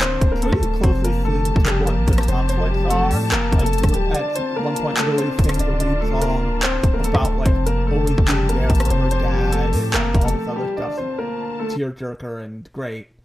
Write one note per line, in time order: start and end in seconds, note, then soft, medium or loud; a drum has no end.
0.00 0.17 D1 loud
0.00 0.80 D3 medium
0.00 0.30 C4 medium
0.00 0.80 D4 medium
0.00 0.80 F4 medium
0.00 0.30 C5 loud
0.00 7.42 A5 loud
0.00 clap loud
0.00 closed hi-hat medium
0.21 0.51 D1 loud
0.21 kick loud
0.21 closed hi-hat medium
0.32 0.41 A#3 medium
0.32 0.40 A#4 medium
0.42 0.82 A3 medium
0.42 0.81 A4 medium
0.42 closed hi-hat medium
0.52 0.62 D2 loud
0.52 kick loud
0.52 cross-stick loud
0.63 0.83 D1 loud
0.63 closed hi-hat medium
0.83 1.53 F1 loud
0.83 4.11 F3 medium
0.83 4.11 C4 medium
0.83 1.01 C4 medium
0.83 4.11 G4 medium
0.83 1.00 C5 medium
0.83 kick loud
0.83 closed hi-hat medium
1.04 1.22 A#3 medium
1.04 1.21 A#4 medium
1.04 closed hi-hat medium
1.25 1.64 A3 medium
1.25 1.64 A4 medium
1.45 closed hi-hat medium
1.56 1.99 F1 loud
1.56 kick loud
1.66 1.84 G3 medium
1.66 1.83 G4 medium
1.66 clap loud
1.66 closed hi-hat medium
1.87 2.26 A#3 medium
1.87 2.26 A#4 medium
1.87 closed hi-hat medium
1.97 2.07 A1 loud
2.08 2.28 A1 loud
2.08 kick loud
2.08 closed hi-hat medium
2.13 closed hi-hat medium
2.18 cross-stick loud
2.18 closed hi-hat medium
2.23 closed hi-hat medium
2.28 3.13 F1 loud
2.28 2.46 C4 medium
2.28 2.45 C5 medium
2.28 closed hi-hat medium
2.49 2.66 C4 medium
2.49 2.66 C5 medium
2.49 closed hi-hat medium
2.70 2.87 G3 medium
2.70 2.87 G4 medium
2.90 3.30 A3 medium
2.90 3.29 A4 medium
2.90 closed hi-hat medium
3.11 3.33 A2 loud
3.11 open hi-hat medium
3.32 3.51 F1 loud
3.32 3.62 A#3 medium
3.32 3.61 A#4 medium
3.32 clap loud
3.32 closed hi-hat medium
3.52 3.82 F1 loud
3.52 kick loud
3.52 closed hi-hat soft
3.59 3.92 A4 medium
3.59 closed hi-hat medium
3.64 3.92 A3 medium
3.64 closed hi-hat medium
3.73 closed hi-hat medium
3.78 closed hi-hat medium
3.83 3.93 F1 loud
3.83 kick loud
3.83 cross-stick medium
3.83 closed hi-hat medium
3.89 closed hi-hat medium
3.94 4.14 D1 loud
3.94 4.11 G3 medium
3.94 4.11 G4 medium
3.94 closed hi-hat medium
4.15 7.42 D3 medium
4.15 7.42 D4 medium
4.15 4.32 D4 medium
4.15 7.42 F4 medium
4.15 4.31 D5 medium
4.15 closed hi-hat medium
4.35 4.53 C4 medium
4.35 4.52 C5 medium
4.35 closed hi-hat medium
4.56 4.95 A#3 medium
4.56 4.95 A#4 medium
4.76 closed hi-hat medium
4.97 5.15 A3 medium
4.97 5.14 A4 medium
4.97 clap loud
4.97 closed hi-hat medium
5.18 5.57 C4 medium
5.18 5.57 C5 medium
5.18 closed hi-hat medium
5.39 5.59 D1 loud
5.39 kick loud
5.39 closed hi-hat medium
5.44 closed hi-hat medium
5.49 cross-stick loud
5.49 closed hi-hat medium
5.54 closed hi-hat medium
5.59 6.80 D1 loud
5.59 5.77 D4 medium
5.59 5.76 D5 medium
5.59 closed hi-hat medium
5.80 5.97 D4 medium
5.80 5.97 D5 medium
5.80 closed hi-hat medium
6.01 6.18 A3 medium
6.01 6.18 A4 medium
6.22 6.61 A#3 medium
6.22 6.61 A#4 medium
6.22 closed hi-hat medium
6.63 6.92 C4 medium
6.63 6.92 C5 loud
6.63 clap loud
6.63 closed hi-hat medium
6.83 7.13 D1 loud
6.83 kick loud
6.83 closed hi-hat medium
6.94 7.03 A#3 medium
6.94 7.02 A#4 medium
7.04 7.44 A3 medium
7.04 7.43 A4 loud
7.04 closed hi-hat medium
7.15 7.25 D2 loud
7.15 kick loud
7.15 cross-stick medium
7.25 7.45 D1 loud
7.25 closed hi-hat medium
7.46 8.15 F1 loud
7.46 10.73 F3 medium
7.46 10.73 C4 medium
7.46 7.63 C4 medium
7.46 10.73 G4 medium
7.46 7.62 C5 medium
7.46 10.73 A5 medium
7.46 kick loud
7.46 closed hi-hat medium
7.66 7.84 A#3 medium
7.66 7.83 A#4 medium
7.66 closed hi-hat medium
7.87 8.26 A3 medium
7.87 8.26 A4 medium
8.07 closed hi-hat medium
8.18 8.61 F1 loud
8.18 kick loud
8.28 8.46 G3 medium
8.28 8.45 G4 medium
8.28 clap loud
8.28 closed hi-hat medium
8.49 8.88 A#3 medium
8.49 8.88 A#4 medium
8.49 closed hi-hat medium
8.59 8.69 A1 loud
8.70 8.90 A1 loud
8.70 kick loud
8.70 closed hi-hat medium
8.75 closed hi-hat medium
8.80 cross-stick loud
8.80 closed hi-hat medium
8.85 closed hi-hat medium
8.90 9.75 F1 loud
8.90 9.08 C4 medium
8.90 9.07 C5 medium
8.90 closed hi-hat medium
9.11 9.28 C4 medium
9.11 9.28 C5 medium
9.11 closed hi-hat medium
9.32 9.49 G3 medium
9.32 9.49 G4 medium
9.52 9.92 A3 medium
9.52 9.91 A4 medium
9.52 closed hi-hat medium
9.73 9.95 A2 loud
9.73 open hi-hat medium
9.94 10.14 F1 loud
9.94 10.24 A#3 medium
9.94 10.23 A#4 loud
9.94 clap loud
9.94 closed hi-hat medium
10.15 10.34 F1 loud
10.15 kick loud
10.15 closed hi-hat soft
10.21 10.54 A4 medium
10.21 closed hi-hat medium
10.26 10.54 A3 medium
10.26 closed hi-hat medium
10.56 10.73 G3 medium
10.56 10.73 G4 medium
10.77 11.78 D2 medium
10.77 11.78 D3 medium
10.77 10.94 D4 medium
10.77 11.78 F4 medium
10.77 10.93 D5 medium
10.77 11.78 A5 medium
10.97 11.15 C4 medium
10.97 11.14 C5 medium
11.19 11.58 A#3 medium
11.19 11.57 A#4 medium
11.59 11.77 A3 medium
11.59 11.76 A4 medium